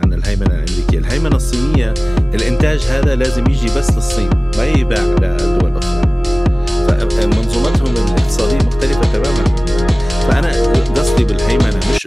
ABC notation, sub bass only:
X:1
M:4/4
L:1/16
Q:1/4=140
K:Fm
V:1 name="Sub bass" clef=bass
z2 F,,, F,,, z2 F,,, F,,, z2 F,,, F,,, z2 F,,, F,,, | z2 F,,, F,,, z2 F,,, F,,, z2 F,,, F,,, z2 F,,, F,,, | z2 F,,, F,,, z2 F,,, F,,, z2 F,,, F,,, z2 F,,, F,,, | z2 F,,, F,,, z2 F,,, F,,, z2 F,,, F,,, z2 F,,, F,,, |
z2 F,,, F,,, z2 F,,, F,,, z2 F,,, F,,, z2 F,,, F,,, | z2 F,,, F,,, z2 F,,, F,,, z2 F,,, F,,, z2 F,,, F,,, | z2 F,,, F,,, z2 F,,, F,,, z2 F,,, F,,, z2 F,,, F,,, |]